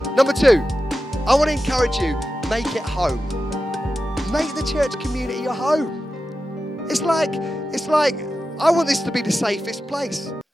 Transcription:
<<
  \new Staff \with { instrumentName = "Flute" } { \time 4/4 \key g \minor \tempo 4 = 138 bes''4 a''2. | c'''4 bes''2 g''8 a''8 | bes''4 d'''2. | r1 |
r1 | r1 | }
  \new Staff \with { instrumentName = "Harp" } { \time 4/4 \key g \minor g''8 a''8 bes''4 c'''4 bes''4 | g''8 a''8 bes''4 c'''4 d'''8 ees'''8 | g''8 a''8 bes''4 c'''4 bes''4 | g'8 a'8 bes'4 c''4 d''8 ees''8 |
g'8 a'8 bes'4 c''4 bes'4 | g'8 a'8 bes'4 c''4 d''8 ees''8 | }
  \new Staff \with { instrumentName = "Grand piano" } { \time 4/4 \key g \minor <g d' bes'>8. <g d' bes'>4. r16 <g d' c''>4~ <g d' c''>16 r16 | <g d' bes'>8. <g d' bes'>4.~ <g d' bes'>16 r4 <g d' bes'>8 | <g d' bes'>8. <g d' bes'>4. r16 <g d' bes'>4~ <g d' bes'>16 r16 | <g d' bes'>8. <g d' g'>4.~ <g d' g'>16 r4 <g d' bes'>8 |
<g d' bes'>8. <g d' bes'>4. r16 <g d' c''>4~ <g d' c''>16 r16 | <g d' bes'>8. <g d' bes'>4.~ <g d' bes'>16 r4 <g d' bes'>8 | }
  \new Staff \with { instrumentName = "Analog synth pad" } { \clef bass \time 4/4 \key g \minor << { g'1~ | g'1~ | g'1 | g'1~ |
g'1~ | g'1 | } \\ { <d g bes>1 | <d g bes>1~ | <d g bes>1 | <d g bes>1~ |
<d g bes>1~ | <d g bes>1 | } >> }
  \new Staff \with { instrumentName = "808-style bass" } { \clef bass \time 4/4 \key g \minor r8. g,,8. g,,8 r8 g,,4 g,,8 | g,,8 bes,,8 r8 g,,8 r8 g,,8 g,,4 | r8. g,,8. g,,8 r8 g,,8 r8 g,,8 | r1 |
r1 | r1 | }
  \new DrumStaff \with { instrumentName = "Drums" } \drummode { \time 4/4 hh8 <hh ss>8 hh8 hh8 <hc hh sn>8 hh8 hh16 ss16 hho16 sn16 | hh8 hh8 hh8 <hc hh sn>8 <hc hh sn>8 hh8 hh8 hh8 | hh8 <hh ss>8 hh8 <hc hh sn>16 hh16 <hc hh sn>32 hh32 hh32 hh32 hh8 hh16 ss16 hho8 | r4 r4 r4 r4 |
r4 r4 r4 r4 | r4 r4 r4 r4 | }
>>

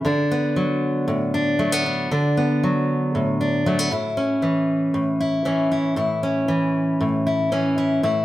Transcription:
\new Staff \with { instrumentName = "Steel-string acoustic guitar" } { \time 4/4 \key a \major \tempo 4 = 116 << { d'8 b2 d'8 a16 b16 d'8 | d'8 b2 d'8 a16 b16 e'8 | cis'2 e'8 cis'8 e'8 e'8 | cis'2 e'8 cis'8 e'8 e'8 | } \\ { d4 fis4 a,4 fis4 | d4 fis4 a,4 fis8 a,8~ | a,8 e4 a,4 e4 a,8~ | a,8 e4 a,4 e4 a,8 | } >> }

